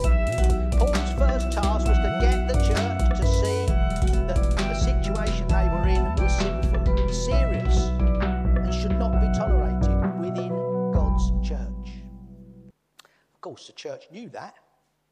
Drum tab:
HH |x-----------x--x--x--x--x-----------x---x---x---x-----------------------x-----x-----x-----------|x-----------------------x-----------x--x--x--x--x-----------x-----------x-----x-----o-----------|x-----------x--x--x--x--x-----------x---x---x---x-----------------------x-----x-----x-----------|x-----------------------x-----------x-----------x-----------x-----------x-----------o-----------|
CP |------------------------------------------------x-----------------------------------------------|------------------------------------------------x-----------------------------------------------|------------------------------------------------x-----------------------------------------------|------------------------------------------------x-----------------------------------------------|
SD |------------------------------------------------o-----------------r-----------------o-----------|------------------------------------------------o-----------------r-----------------------------|------------------------------------------------o-----------------------------------o-----------|------------------------------------------------o-----------------r-----------o-----------------|
FT |------------------------------------------------------------------------------------------------|------------------------------------------------------------------------------------------------|------------------------------------------------------------------------------------------------|------------------------------------------------------------------------------------------------|
BD |o-----------------o-----------------o-----------------------o-----------------------------------|o-----------------o-----------------o-----------------------o-----------o-----------------------|o-----------------o-----------------o-----------------------o-----------------------------------|o-----------------o-----------------o-----------------------o-----------o-----------------------|

HH |x-----------x--x--x--x--x-----------x---x---x---x-----------------------x-----x-----x-----------|x-----------------------x-----------x--x--x--x--x-----------x-----------x-----x-----o-----------|------------------------------------------------------------------------------------------------|
CP |------------------------------------------------x-----------------------------------------------|------------------------------------------------x-----------------------------------------------|x-----------------------------------------------------------------------------------------------|
SD |------------------------------------------------o-----------------r-----------------o-----------|------------------------------------------------o-----------------r-----------------------------|------------------------------------------------------------------------------------------------|
FT |------------------------------------------------------------------------------------------------|------------------------------------------------------------------------------------------------|o-----------------------------------------------------------------------------------------------|
BD |o-----------------o-----------------o-----------------------o-----------------------------------|o-----------------o-----------------o-----------------------------------------------------------|o-----------------------------------------------------------------------------------------------|